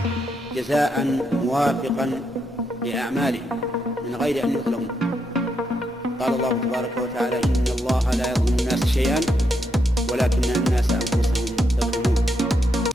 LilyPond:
<<
  \new Staff \with { instrumentName = "Synth arpeggio sound" } { \time 4/4 \key bes \phrygian \tempo 4 = 130 bes16 bes16 bes'16 r16 ces'16 r16 bes16 bes'16 bes16 bes16 bes'16 r16 ces'16 r16 bes16 bes'16 | bes16 bes16 bes'16 r16 ces'16 r16 bes16 bes'16 bes16 bes16 bes'16 r16 ces'16 r16 bes16 bes'16 | bes16 bes16 bes'16 r16 ces'16 r16 bes16 bes'16 bes16 bes16 bes'16 r16 ces'16 r16 bes16 bes'16 | bes16 bes16 bes'16 r16 ces'16 r16 bes16 bes'16 bes16 bes16 bes'16 r16 ces'16 r16 bes16 bes'16 |
bes16 bes16 bes'16 r16 ces'16 r16 bes16 bes'16 bes16 bes16 bes'16 r16 ces'16 r16 bes16 bes'16 | bes16 bes16 bes'16 r16 ces'16 r16 bes16 bes'16 bes16 bes16 bes'16 r16 ces'16 r16 bes16 bes'16 | bes16 bes16 bes'16 r16 ces'16 r16 bes16 bes'16 bes16 bes16 bes'16 r16 ces'16 r16 bes16 bes'16 | }
  \new Staff \with { instrumentName = "Synth stab" } { \time 4/4 \key bes \phrygian r2 r8. <f bes des'>16 r8 <f bes des'>16 r16 | r2 r8. <f bes des'>16 r4 | r2 r8. <f bes des'>16 r8 <f bes des'>16 r16 | r1 |
r2 r8. <f bes des'>16 r8 <f bes des'>16 r16 | r2 r8. <f bes des'>16 r8 <f bes des'>16 r16 | r2 r8. <f bes des'>16 r8 <f bes des'>16 r16 | }
  \new DrumStaff \with { instrumentName = "Drums" } \drummode { \time 4/4 cymc4 r4 r4 r4 | r4 r4 r4 r4 | r4 r4 r4 r4 | r4 r4 r4 r4 |
<hh bd>16 hh16 hho16 hh16 <hh bd>16 hh16 hho16 hh16 <hh bd>16 hh16 hho16 hh16 <hh bd>16 hh16 hho16 hh32 hh32 | <hh bd>16 hh16 hho16 hh16 <hh bd>16 hh16 hho16 hh16 <hh bd>16 hh16 hho16 hh16 <hh bd>16 hh16 hho16 hh32 hh32 | <hh bd>16 hh16 hho16 hh16 <hh bd>16 hh16 hho16 hh16 <hh bd>16 hh16 hho16 hh16 <hh bd>16 hh16 hho16 hh16 | }
>>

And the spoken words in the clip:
جزاء موافقا لأعمالهم من غير أن يظلموا. قال الله تبارك وتعالى إن الله لا يظلم الناس شيئا ولكن الناس أنفسهم يظلمون.